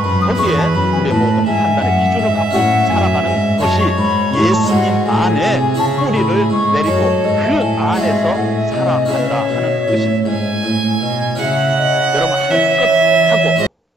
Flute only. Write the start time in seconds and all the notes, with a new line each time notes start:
0.04 B5
0.21 D#6
0.39 C#6
0.58 A5
0.74 B5
0.93 G#5
1.10 A5
1.46 G#5
1.82 F#5
2.18 E5
2.37 G#5
2.52 F#5
2.90 G#5
3.61 A5
3.80 C#6
3.98 B5
4.34 C#6
4.53 A5
4.70 F#5
5.07 G#5
5.79 A5
5.98 C#6
6.15 B5
6.52 C#6
6.88 C#5
7.25 D#5
7.45 E5
7.62 G#5
7.82 F#5
8.00 E5
8.37 F#5
8.56 E5
8.74 D#5
9.12 C#5
9.19 B4
9.28 C#5
11.40 E5
11.78 D#5
12.14 C#5
13.61 C5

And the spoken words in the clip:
거기에 우리의 모든 판단의 기준을 갖고 살아가는 것이 예수님 안에 뿌리를 내리고 그 안에서 살아간다 하는 뜻입니다. 여러분 할 것 하고